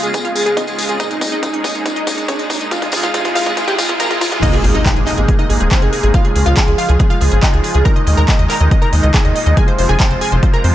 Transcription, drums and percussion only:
0.04 closed hi-hat soft
0.04 tambourine soft
0.14 kick loud
0.14 closed hi-hat medium
0.14 tambourine medium
0.25 closed hi-hat soft
0.35 open hi-hat loud
0.35 tambourine medium
0.46 closed hi-hat soft
0.57 kick loud
0.57 closed hi-hat medium
0.57 tambourine medium
0.67 closed hi-hat soft
0.67 tambourine soft
0.79 open hi-hat loud
0.79 tambourine medium
0.89 closed hi-hat soft
0.89 tambourine soft
1.00 kick loud
1.00 closed hi-hat medium
1.00 tambourine medium
1.11 closed hi-hat soft
1.11 tambourine soft
1.21 kick loud
1.21 open hi-hat loud
1.21 tambourine loud
1.32 closed hi-hat soft
1.32 tambourine soft
1.43 kick loud
1.43 closed hi-hat medium
1.43 tambourine soft
1.54 closed hi-hat soft
1.64 kick loud
1.64 open hi-hat loud
1.64 tambourine medium
1.75 closed hi-hat soft
1.75 tambourine soft
1.86 kick loud
1.86 closed hi-hat medium
1.86 tambourine medium
1.96 closed hi-hat soft
2.07 kick loud
2.07 open hi-hat loud
2.07 tambourine medium
2.18 closed hi-hat soft
2.18 tambourine soft
2.29 kick loud
2.29 closed hi-hat medium
2.29 tambourine soft
2.39 closed hi-hat soft
2.39 tambourine soft
2.50 kick loud
2.50 open hi-hat medium
2.50 tambourine medium
2.61 closed hi-hat soft
2.61 tambourine soft
2.71 kick loud
2.71 closed hi-hat medium
2.71 tambourine medium
2.82 kick medium
2.82 closed hi-hat soft
2.82 tambourine soft
2.92 kick loud
2.92 open hi-hat loud
2.92 tambourine medium
3.04 kick loud
3.04 closed hi-hat soft
3.04 tambourine soft
3.14 kick loud
3.14 closed hi-hat medium
3.14 tambourine medium
3.25 kick medium
3.25 closed hi-hat soft
3.25 tambourine soft
3.36 kick loud
3.36 open hi-hat loud
3.36 tambourine medium
3.46 kick medium
3.46 closed hi-hat soft
3.46 tambourine soft
3.57 kick loud
3.57 closed hi-hat loud
3.57 tambourine medium
3.68 kick medium
3.68 closed hi-hat soft
3.68 tambourine soft
3.79 kick loud
3.79 open hi-hat loud
3.79 tambourine medium
3.89 kick medium
3.89 closed hi-hat soft
3.89 tambourine soft
4.00 kick loud
4.00 closed hi-hat loud
4.00 tambourine medium
4.11 kick medium
4.11 closed hi-hat soft
4.11 tambourine soft
4.21 kick loud
4.21 open hi-hat loud
4.21 tambourine medium
4.32 kick medium
4.32 closed hi-hat soft
4.32 tambourine soft
4.43 kick loud
4.43 closed hi-hat medium
4.43 crash loud
4.54 closed hi-hat soft
4.64 open hi-hat loud
4.75 closed hi-hat soft
4.86 kick loud
4.86 clap loud
4.86 closed hi-hat loud
4.96 closed hi-hat soft
5.07 clap soft
5.07 open hi-hat loud
5.18 closed hi-hat soft
5.29 kick loud
5.29 closed hi-hat loud
5.39 closed hi-hat soft
5.50 open hi-hat loud
5.61 closed hi-hat soft
5.71 kick loud
5.71 clap loud
5.71 closed hi-hat medium
5.82 closed hi-hat soft
5.93 open hi-hat loud
6.03 closed hi-hat soft
6.14 kick loud
6.14 closed hi-hat medium
6.25 closed hi-hat soft
6.36 open hi-hat loud
6.46 closed hi-hat soft
6.57 kick loud
6.57 clap loud
6.57 closed hi-hat loud
6.68 closed hi-hat soft
6.78 open hi-hat loud
6.89 closed hi-hat soft
7.00 kick loud
7.00 closed hi-hat medium
7.11 closed hi-hat soft
7.21 open hi-hat loud
7.32 closed hi-hat soft
7.43 kick loud
7.43 clap loud
7.43 closed hi-hat medium
7.54 closed hi-hat soft
7.64 open hi-hat loud
7.75 closed hi-hat soft
7.86 kick loud
7.86 closed hi-hat medium
7.96 closed hi-hat soft
8.07 open hi-hat loud
8.18 closed hi-hat soft
8.28 kick loud
8.28 clap loud
8.28 closed hi-hat medium
8.39 closed hi-hat soft
8.50 clap soft
8.50 open hi-hat loud
8.61 closed hi-hat soft
8.71 kick loud
8.71 closed hi-hat medium
8.82 closed hi-hat soft
8.93 open hi-hat loud
9.03 closed hi-hat soft
9.14 kick loud
9.14 clap loud
9.14 closed hi-hat medium
9.25 closed hi-hat soft
9.36 open hi-hat loud
9.46 closed hi-hat soft
9.57 kick loud
9.57 closed hi-hat medium
9.68 closed hi-hat soft
9.79 open hi-hat loud
9.89 closed hi-hat soft
10.00 kick loud
10.00 clap loud
10.00 closed hi-hat medium
10.11 closed hi-hat soft
10.21 open hi-hat loud
10.32 closed hi-hat soft
10.43 kick loud
10.43 closed hi-hat medium
10.54 closed hi-hat soft
10.64 open hi-hat loud

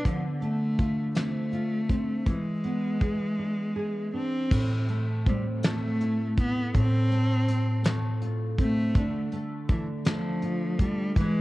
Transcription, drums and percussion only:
0.05 kick medium
0.05 closed hi-hat medium
0.42 closed hi-hat soft
0.79 kick medium
0.79 closed hi-hat medium
1.15 snare medium
1.15 closed hi-hat medium
1.53 closed hi-hat soft
1.89 kick medium
1.89 closed hi-hat medium
2.26 kick medium
2.26 closed hi-hat medium
2.64 closed hi-hat soft
3.01 kick medium
3.01 closed hi-hat medium
4.51 kick loud
4.51 crash medium
4.89 closed hi-hat soft
5.26 kick medium
5.26 closed hi-hat medium
5.63 snare loud
5.63 closed hi-hat medium
6.01 closed hi-hat soft
6.37 kick medium
6.37 closed hi-hat medium
6.75 kick loud
6.75 closed hi-hat medium
7.12 closed hi-hat soft
7.48 closed hi-hat medium
7.84 snare loud
7.84 closed hi-hat loud
8.22 closed hi-hat medium
8.59 kick medium
8.59 closed hi-hat medium
8.95 kick loud
8.95 closed hi-hat medium
9.32 closed hi-hat soft
9.69 kick medium
9.69 closed hi-hat medium
10.05 snare loud
10.05 closed hi-hat medium
10.42 closed hi-hat medium
10.79 kick medium
10.79 closed hi-hat medium
11.16 kick loud
11.16 closed hi-hat medium

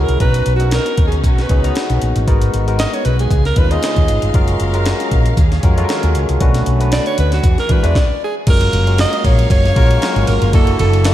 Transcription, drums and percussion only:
0.09 closed hi-hat medium
0.20 kick loud
0.20 closed hi-hat medium
0.34 closed hi-hat medium
0.46 closed hi-hat medium
0.60 closed hi-hat soft
0.71 snare loud
0.71 closed hi-hat medium
0.86 closed hi-hat medium
0.97 kick medium
0.97 closed hi-hat medium
1.12 closed hi-hat medium
1.24 kick loud
1.24 closed hi-hat medium
1.38 snare soft
1.38 closed hi-hat soft
1.49 kick medium
1.49 closed hi-hat medium
1.64 closed hi-hat medium
1.76 snare loud
1.76 closed hi-hat medium
1.90 closed hi-hat soft
2.02 closed hi-hat medium
2.16 closed hi-hat medium
2.28 kick loud
2.28 closed hi-hat medium
2.42 closed hi-hat medium
2.54 closed hi-hat medium
2.68 closed hi-hat soft
2.79 snare loud
2.79 closed hi-hat medium
2.94 closed hi-hat medium
3.05 closed hi-hat medium
3.19 closed hi-hat medium
3.31 kick loud
3.31 closed hi-hat loud
3.45 snare soft
3.45 closed hi-hat soft
3.56 kick medium
3.56 closed hi-hat medium
3.71 closed hi-hat medium
3.83 snare loud
3.83 closed hi-hat medium
3.96 kick medium
3.96 closed hi-hat soft
4.08 closed hi-hat medium
4.22 closed hi-hat medium
4.34 kick loud
4.34 closed hi-hat medium
4.48 closed hi-hat medium
4.60 closed hi-hat medium
4.74 closed hi-hat soft
4.86 snare loud
4.86 closed hi-hat medium
5.00 closed hi-hat medium
5.12 kick medium
5.12 closed hi-hat medium
5.26 closed hi-hat medium
5.37 kick loud
5.37 closed hi-hat medium
5.52 snare soft
5.52 closed hi-hat soft
5.63 kick medium
5.63 closed hi-hat medium
5.78 closed hi-hat medium
5.89 snare loud
5.89 closed hi-hat medium
6.03 closed hi-hat soft
6.15 closed hi-hat medium
6.29 closed hi-hat medium
6.41 kick loud
6.41 closed hi-hat medium
6.54 snare soft
6.54 closed hi-hat medium
6.66 closed hi-hat medium
6.81 closed hi-hat soft
6.92 snare loud
6.92 closed hi-hat loud
7.06 closed hi-hat medium
7.18 closed hi-hat medium
7.32 snare soft
7.32 closed hi-hat medium
7.44 kick loud
7.44 closed hi-hat loud
7.58 snare soft
7.58 closed hi-hat soft
7.69 kick medium
7.69 closed hi-hat medium
7.84 closed hi-hat medium
7.95 kick loud
7.95 snare medium
8.47 kick loud
8.47 crash loud
8.47 ride medium
8.61 ride medium
8.73 ride medium
8.87 ride soft
8.98 snare loud
8.98 ride medium
9.13 ride soft
9.25 kick medium
9.25 ride medium
9.39 ride medium
9.50 kick loud
9.50 ride medium
9.65 snare soft
9.65 ride soft
9.76 kick medium
9.76 ride medium
9.91 ride medium
10.02 snare loud
10.02 ride medium
10.16 ride soft
10.27 ride medium
10.42 ride soft
10.53 kick loud
10.53 ride medium
10.67 ride medium
10.79 ride medium
10.93 ride soft
11.04 snare loud
11.04 ride medium

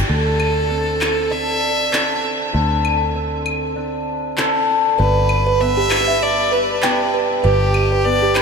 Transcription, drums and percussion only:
0.40 claves medium
1.01 clap medium
1.01 claves medium
1.93 clap medium
2.85 claves medium
3.46 claves medium
4.37 clap medium
5.29 claves medium
5.91 clap medium
5.91 claves medium
6.82 clap medium
7.74 claves medium
8.35 clap medium
8.35 claves medium

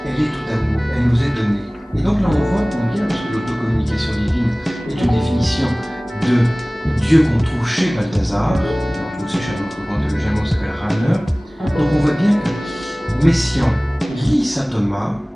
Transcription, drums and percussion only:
2.32 kick medium
2.32 shaker medium
2.57 shaker soft
2.71 closed hi-hat medium
2.71 shaker soft
2.96 shaker soft
3.09 snare loud
3.09 shaker medium
3.33 shaker soft
3.48 closed hi-hat medium
3.48 shaker soft
3.86 shaker medium
4.13 shaker medium
4.28 kick medium
4.28 closed hi-hat soft
4.28 shaker soft
4.66 snare loud
4.66 shaker medium
4.90 shaker medium
5.04 kick medium
5.04 closed hi-hat medium
5.04 shaker soft
5.44 kick loud
5.44 shaker medium
5.68 shaker soft
5.83 closed hi-hat medium
5.83 shaker soft
6.08 shaker soft
6.21 snare loud
6.21 shaker medium
6.45 shaker soft
6.59 closed hi-hat medium
6.59 shaker soft
6.98 shaker medium
7.24 shaker medium
7.40 kick medium
7.40 closed hi-hat medium
7.40 shaker soft
7.77 snare loud
7.77 shaker medium
8.01 shaker medium
8.15 kick medium
8.15 closed hi-hat medium
8.15 shaker soft
8.55 kick medium
8.55 shaker medium
8.80 shaker soft
8.94 closed hi-hat medium
8.94 shaker soft
9.19 shaker soft
9.33 snare medium
9.33 shaker medium
9.56 shaker soft
9.71 closed hi-hat medium
9.71 shaker soft
10.09 shaker medium
10.36 shaker soft
10.51 kick medium
10.51 closed hi-hat soft
10.51 shaker soft
10.90 snare loud
10.90 shaker medium
11.14 shaker medium
11.28 kick medium
11.28 closed hi-hat medium
11.28 shaker soft
11.67 kick loud
11.67 shaker medium
11.92 shaker soft
12.07 closed hi-hat medium
12.07 shaker soft
12.31 shaker soft
12.45 snare loud
12.45 shaker medium
12.68 shaker soft
12.83 closed hi-hat medium
12.83 shaker soft
13.09 shaker soft
13.21 shaker medium
13.47 shaker soft
13.63 closed hi-hat medium
13.63 shaker soft
14.01 snare loud
14.01 shaker medium
14.25 shaker medium

